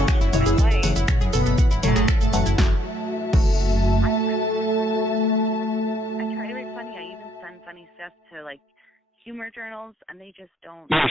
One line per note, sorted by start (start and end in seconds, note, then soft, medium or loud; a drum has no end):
0.00 0.20 C#3 medium
0.00 0.80 C#3 loud
0.00 0.80 E3 medium
0.00 2.54 F#3 medium
0.00 0.80 A3 loud
0.00 0.20 C#4 loud
0.00 2.54 E4 medium
0.00 2.58 E4 medium
0.00 0.20 C#5 loud
0.00 2.54 C#5 loud
0.00 2.58 C#5 medium
0.00 2.58 F#5 medium
0.08 0.18 F#5 medium
0.08 finger snap loud
0.08 kick loud
0.08 shaker medium
0.21 0.30 F#1 medium
0.21 0.33 E4 loud
0.21 shaker soft
0.33 0.42 F#1 loud
0.33 0.66 E3 medium
0.33 0.66 E4 loud
0.33 0.39 C#5 medium
0.33 0.66 E5 loud
0.33 open hi-hat medium
0.33 mid tom loud
0.33 shaker medium
0.46 0.55 F#1 loud
0.46 0.52 G#4 loud
0.46 shaker soft
0.58 0.68 A4 loud
0.58 kick loud
0.58 shaker medium
0.71 0.80 F#1 medium
0.71 0.83 A4 medium
0.71 shaker soft
0.83 0.92 F#1 loud
0.83 2.31 C#3 loud
0.83 2.31 E3 medium
0.83 2.31 A3 loud
0.83 0.93 F#5 medium
0.83 open hi-hat loud
0.83 shaker medium
0.96 1.05 F#1 loud
0.96 1.08 E4 loud
0.96 shaker soft
1.08 1.14 C#5 medium
1.08 finger snap loud
1.08 kick loud
1.08 mid tom loud
1.08 shaker medium
1.21 1.30 F#2 medium
1.21 1.27 G#4 loud
1.21 shaker soft
1.33 1.42 F#1 loud
1.33 1.66 B2 medium
1.33 1.66 B3 loud
1.33 1.43 A4 loud
1.33 1.66 B4 loud
1.33 open hi-hat medium
1.33 shaker medium
1.46 1.55 F#1 medium
1.46 1.58 A4 medium
1.46 shaker soft
1.58 1.68 F#5 medium
1.58 kick loud
1.58 shaker medium
1.71 1.79 G#1 medium
1.71 1.83 E4 loud
1.71 shaker soft
1.83 1.92 F#1 medium
1.83 2.08 A2 medium
1.83 2.08 A3 loud
1.83 2.08 A4 loud
1.83 1.89 C#5 medium
1.83 open hi-hat loud
1.83 mid tom loud
1.83 shaker medium
1.96 2.05 F#1 medium
1.96 2.02 G#4 loud
1.96 finger snap soft
1.96 shaker soft
2.08 2.18 A4 loud
2.08 finger snap loud
2.08 kick loud
2.08 shaker medium
2.21 2.30 F#1 medium
2.21 2.45 A2 medium
2.21 2.45 A3 loud
2.21 2.45 A4 loud
2.21 2.33 A4 medium
2.21 shaker soft
2.33 2.42 F#1 medium
2.33 2.57 E3 loud
2.33 2.57 F#3 medium
2.33 2.57 A3 loud
2.33 2.43 F#5 medium
2.33 open hi-hat medium
2.33 shaker medium
2.46 2.55 F#1 loud
2.46 2.58 E4 loud
2.46 shaker medium
2.58 2.72 F#1 loud
2.58 2.72 E3 medium
2.58 2.72 F#3 medium
2.58 2.72 A3 medium
2.58 7.29 A3 medium
2.58 2.72 F#4 loud
2.58 7.29 F#4 medium
2.58 2.72 A4 medium
2.58 7.29 E5 loud
2.58 kick loud
2.58 snare medium
2.66 7.34 E5 medium
2.73 7.34 A5 medium
3.33 4.04 F#1 loud
3.33 8.04 E3 medium
3.33 8.04 F#3 medium
3.33 8.04 A3 medium
3.33 7.34 A3 loud
3.33 3.47 F#4 medium
3.33 7.34 A4 loud
3.33 kick loud
3.33 crash medium